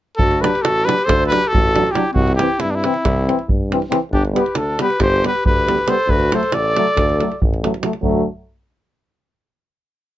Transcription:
0.17 tuba D2, clarinet F#4, trumpet A4, davul low
0.31 davul high
0.41 euphonium F#3, trombone D4, clarinet G4, trumpet B4, davul high
0.55 davul high
0.62 tuba A1, clarinet F#4, trumpet A4, davul high
0.85 euphonium F#3, trombone D4, clarinet G4, trumpet B4, davul high
0.98 davul high
1.05 tuba D2, clarinet A4, trumpet C5
1.09 davul high, davul low
1.27 trumpet B4
1.31 euphonium F#3, trombone D4, clarinet G4, davul high
1.44 davul high
1.48 clarinet F#4, trumpet A4
1.52 tuba A1, davul low
1.74 euphonium F#3, trombone D4, davul high
1.87 davul high
1.91 euphonium F#3, clarinet E4, trumpet G4
1.95 trombone D4, davul high
2.12 tuba C2, clarinet C4, trumpet F#4
2.16 davul low
2.28 davul high
2.36 euphonium E3, clarinet E4, trumpet G4, davul high
2.40 trombone C4
2.58 tuba G2, clarinet C4, trumpet E4, davul high
2.70 clarinet B3 C4, trumpet D4
2.75 trumpet E4
2.84 euphonium E3, trombone C4, davul high
2.94 davul high
3.05 tuba C2, davul high, davul low
3.28 euphonium E3, trombone C4, davul high
3.39 davul high
3.48 tuba G2, davul low
3.71 euphonium E3, trombone C4, davul high
3.82 davul high
3.90 euphonium E3, trombone C4, davul high
4.11 tuba G1, clarinet D4, trumpet G4, davul low
4.25 davul high
4.33 euphonium G3, trombone B3, clarinet G4, davul high
4.38 trumpet B4
4.46 davul high
4.55 tuba D2, clarinet D4, trumpet A4, davul high
4.79 euphonium G3, trombone B3, clarinet G4, trumpet B4, davul high
4.90 davul high
5.00 tuba G1, clarinet G4, trumpet C5, davul high, davul low
5.23 euphonium G3, trombone B3, clarinet G4, trumpet B4, davul high
5.35 davul high
5.45 tuba D2, clarinet G4, trumpet B4, davul low
5.67 euphonium G3, trombone B3, davul high
5.78 davul high
5.87 euphonium G3, trombone B3, clarinet A4, trumpet C5, davul high
6.07 tuba D2, clarinet F#4, trumpet B4, davul low
6.20 davul high
6.32 euphonium F#3, trombone A3, clarinet A4, trumpet C5, davul high
6.43 davul high
6.51 tuba A1, clarinet A4, trumpet D5, davul high
6.76 euphonium F#3, trombone A3, davul high
6.87 davul high
6.96 tuba D2, davul high, davul low
7.09 davul high
7.20 euphonium F#3, trombone A3, davul high
7.32 davul high
7.41 tuba A1, davul low
7.54 davul high
7.63 euphonium F#3, trombone A3, davul high
7.74 davul high
7.81 euphonium F#3, trombone A3, davul high
7.93 davul high
8.01 tuba D2, euphonium F#3, trombone A3, davul low

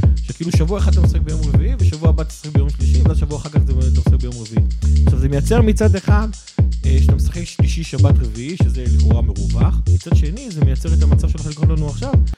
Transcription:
0.03 sub bass D2, kick
0.17 shaker
0.28 open hi-hat
0.42 shaker
0.54 kick
0.67 shaker
0.79 sub bass D2, open hi-hat
0.92 shaker
1.04 kick
1.29 sub bass A1, open hi-hat
1.43 shaker
1.54 kick
1.80 sub bass F2, open hi-hat
1.93 shaker
2.05 sub bass D2, kick
2.18 shaker
2.30 open hi-hat
2.44 shaker
2.55 kick
2.69 shaker
2.80 sub bass D2, open hi-hat
2.94 shaker
3.06 kick
3.31 sub bass D1, open hi-hat
3.44 shaker
3.56 kick
3.70 sub bass D2, shaker
3.81 open hi-hat
3.95 shaker
4.06 sub bass D2, kick
4.20 shaker
4.32 open hi-hat
4.45 shaker
4.57 kick
4.71 shaker
4.82 sub bass D2, open hi-hat
4.96 shaker
5.07 kick
5.32 sub bass A1, open hi-hat
5.46 shaker
5.58 kick
5.83 sub bass F2, open hi-hat
5.97 shaker
6.08 sub bass D2, kick
6.22 shaker
6.33 open hi-hat
6.47 shaker
6.59 kick
6.72 shaker
6.84 sub bass D2, open hi-hat
6.97 shaker
7.09 kick
7.34 sub bass D1, open hi-hat
7.48 shaker
7.59 kick
7.85 open hi-hat
7.98 sub bass G2, shaker
8.10 sub bass D2, kick
8.24 shaker
8.35 open hi-hat
8.49 shaker
8.60 kick
8.74 shaker
8.86 sub bass D2, open hi-hat
8.99 shaker
9.11 kick
9.36 sub bass A1, open hi-hat
9.50 shaker
9.61 kick
9.86 sub bass F2, open hi-hat
10.00 shaker
10.12 sub bass D2, kick
10.25 shaker
10.37 open hi-hat
10.50 shaker
10.62 kick
10.76 shaker
10.87 sub bass D2, open hi-hat
11.01 shaker
11.12 kick
11.38 sub bass D1, open hi-hat
11.51 shaker
11.63 sub bass D1, kick
11.77 open hi-hat, shaker
11.88 open hi-hat
12.02 shaker
12.13 sub bass D2, kick
12.27 shaker

